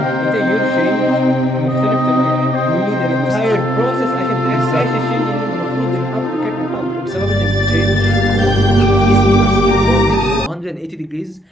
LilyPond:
<<
  \new Staff \with { instrumentName = "Violin section" } { \time 4/4 \key g \minor \tempo 4 = 69 g''2 g''4 g''4 | f''2.~ f''8. r16 | a'''4. g'''8 d'''4. ees'''8 | }
  \new Staff \with { instrumentName = "Violin section" } { \time 4/4 \key g \minor ees'2 ees'4 ees'4 | f'2.~ f'8. r16 | d''4 f''8 g''4. bes''8 a''8 | }
  \new Staff \with { instrumentName = "Oboe" } { \time 4/4 \key g \minor c''4. r8 ees''4 c''4 | a'2.~ a'8 r8 | r1 | }
  \new Staff \with { instrumentName = "Viola section" } { \time 4/4 \key g \minor c'2 c'4 c'4 | c'4 f'8 ees'8 d'8 c'8 ees'8 f'8 | <bes g'>1 | }
  \new Staff \with { instrumentName = "Cello section" } { \clef bass \time 4/4 \key g \minor c1 | c2.~ c8. r16 | g,1 | }
  \new Staff \with { instrumentName = "Double bass section" } { \clef bass \time 4/4 \key g \minor r1 | r1 | g,,1 | }
>>